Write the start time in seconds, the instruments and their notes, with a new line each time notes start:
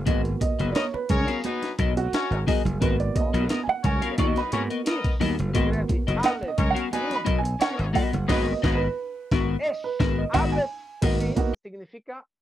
0.06 slap bass G#1, upright piano A#3 B3 F#4, clean electric guitar B3 F#4 A#4 D#5, kick, closed hi-hat, muted conga
0.25 closed hi-hat
0.40 upright piano D#5, muted clean electric guitar stroke, kick, closed hi-hat, high conga
0.59 slap bass F#1, horn section F#3 D#4 B4, clean electric guitar B3 F#4 A#4 D#5, closed hi-hat
0.72 horn section B3 A#4 D#5, upright piano C#5 D5, muted clean electric guitar stroke, closed hi-hat, muted conga, high conga
0.76 snare
0.94 upright piano B4, muted clean electric guitar stroke, muted slap bass stroke, muted conga
1.09 slap bass C#2, horn section C#4 A#4 C#5, upright piano G#4, kick, closed hi-hat, low conga
1.27 clean electric guitar B3 F#4 A#4 F5, closed hi-hat
1.44 horn section F#3 D#4 B4, muted clean electric guitar stroke, closed hi-hat, muted conga, high conga
1.62 muted clean electric guitar stroke, snare, closed hi-hat, muted conga
1.78 slap bass B1, clean electric guitar B3 F#4 A#4 D#5, kick, closed hi-hat
1.97 upright piano F#4, muted clean electric guitar stroke, closed hi-hat
2.12 horn section C#4 A#4 C#5, muted slap bass stroke, muted clean electric guitar stroke, snare, closed hi-hat, muted conga
2.31 slap bass G#1, muted clean electric guitar stroke, closed hi-hat
2.47 clean electric guitar B3 F#4 A#4 D#5, upright piano G#4, kick, open hi-hat, low conga
2.65 slap bass F#1, muted clean electric guitar stroke, closed hi-hat, low conga
2.80 slap bass G#1, upright piano A#3 B3 F#4 B4, clean electric guitar B3 F#4 A#4 D#5, kick, closed hi-hat, muted conga
3.00 upright piano D5, closed hi-hat
3.16 upright piano D#5, muted clean electric guitar stroke, kick, closed hi-hat, high conga
3.33 slap bass B1, horn section F#3 D#4 B4, clean electric guitar B3 F#4 A#4 D#5, closed hi-hat
3.49 horn section B3 A#4 D#5, muted clean electric guitar stroke, snare, closed hi-hat, muted conga, high conga
3.64 upright piano G#5, muted clean electric guitar stroke, muted slap bass stroke
3.69 upright piano F#5, muted conga
3.84 slap bass C#2, horn section C#4 A#4 C#5, upright piano G#5, kick, closed hi-hat, low conga
4.02 clean electric guitar B3 F#4 A#4 F5, closed hi-hat
4.18 slap bass D#2, clean electric guitar B3 F#4 A#4 D#5, upright piano C#6, kick, closed hi-hat, muted conga, high conga
4.36 horn section F#3 D#4 B4, upright piano B5, snare, closed hi-hat, muted conga
4.52 slap bass G#2, upright piano A#3 B3 F#4, horn section C#4 A#4 C#5, muted clean electric guitar stroke, closed hi-hat
4.70 clean electric guitar B3 F#4 A#4 D#5, closed hi-hat
4.86 horn section B3 A#4 D#5, muted clean electric guitar stroke, snare, closed hi-hat
5.04 muted clean electric guitar stroke, kick, closed hi-hat, muted conga
5.20 slap bass D#2, clean electric guitar B3 F#4 A#4 D#5, open hi-hat, low conga
5.38 slap bass F#1, muted clean electric guitar stroke, closed hi-hat, low conga
5.54 slap bass G#1, upright piano A#3 B3 F#4, clean electric guitar B3 F#4 A#4 D#5, kick, closed hi-hat, muted conga
5.73 closed hi-hat
5.88 muted clean electric guitar stroke, kick, closed hi-hat, high conga
6.07 slap bass F#1, horn section F#3 D#4 B4, clean electric guitar B3 F#4 A#4 D#5, closed hi-hat
6.23 horn section B3 A#4 D#5, upright piano F#5, muted clean electric guitar stroke, snare, closed hi-hat, muted conga, high conga
6.41 muted clean electric guitar stroke, muted slap bass stroke, muted conga
6.48 upright piano D#5
6.58 slap bass C#2, horn section C#4 A#4 C#5, kick, closed hi-hat, low conga
6.71 clean electric guitar F5, upright piano F#5
6.75 clean electric guitar B3 F#4 A#4, closed hi-hat
6.91 horn section F#3 D#4 B4, upright piano G#5, muted clean electric guitar stroke, closed hi-hat, muted conga, high conga
7.09 muted clean electric guitar stroke, snare, closed hi-hat, muted conga
7.16 upright piano B5
7.24 slap bass B1, clean electric guitar B3 F#4 A#4 D#5, kick, closed hi-hat
7.38 upright piano G#5
7.43 muted clean electric guitar stroke, closed hi-hat
7.59 horn section C#4 A#4 C#5, upright piano F#5, muted clean electric guitar stroke, snare, closed hi-hat, muted conga
7.77 slap bass G#1, muted clean electric guitar stroke, closed hi-hat
7.93 clean electric guitar B3 F#4 A#4 D#5, upright piano F#5, kick, open hi-hat, low conga
8.12 slap bass F#1, muted clean electric guitar stroke, closed hi-hat, low conga
8.28 slap bass G#1, horn section F#3 D#4 B4, upright piano A#3 B3 F#4 D#5, clean electric guitar B3 F#4 A#4 D#5, kick, snare, crash
8.52 upright piano D#5
8.62 slap bass G#1, horn section F#3 D#4 B4, clean electric guitar B3 F#4 A#4 D#5, kick, snare
8.75 upright piano B4
9.31 slap bass G#1, clean electric guitar B3 F#4 A#4, kick, snare
9.66 upright piano D#5
9.84 upright piano B4
9.99 slap bass G#1, clean electric guitar B3 F#4 A#4, kick, snare
10.18 upright piano D#5
10.33 slap bass G#1, clean electric guitar B3 F#4 A#4, upright piano F#5, kick, snare, crash
10.52 upright piano G#5
11.02 slap bass G#1, upright piano A#3 B3 D#4 F#4, clean electric guitar B3 F#4 A#4 D#5, kick, closed hi-hat, crash, muted conga
11.20 closed hi-hat, muted conga
11.36 upright piano A#3 B3 D#4 F#4, muted clean electric guitar stroke, kick, closed hi-hat, high conga